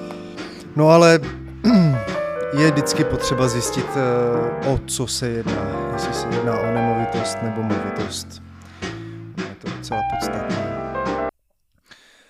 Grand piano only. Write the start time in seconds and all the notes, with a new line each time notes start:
Already playing: F3 A3 B3 D4 D5
1.70 E5
1.93 C#5
2.14 D5
2.36 B4
2.57 C5
2.64 E3 G3 B3 D4
2.80 A#4
3.00 B4
3.21 C5
3.43 A4
3.66 G#4
3.88 G4
4.34 E3 G3 A#3 E4
5.47 E3 G3 A#3 C#4
5.53 E4
5.73 F4
5.94 G4
6.16 G#4
6.36 A#4
6.50 C#5
6.64 E5
6.76 G5
6.99 F5
7.20 E5
7.70 G3 A3 B3 E4
9.92 G5
10.12 F5
10.21 G3 A3 B3 E4
10.34 D#5
10.56 E5
10.77 G4
10.95 C5
11.06 G3 A#3 D4 G4
11.18 E5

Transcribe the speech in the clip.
No ale je vždycky potřeba zjistit, eh, o co se jedná. Jestli se jedná o nemovitost nebo movitost. No, je to docela podstatné.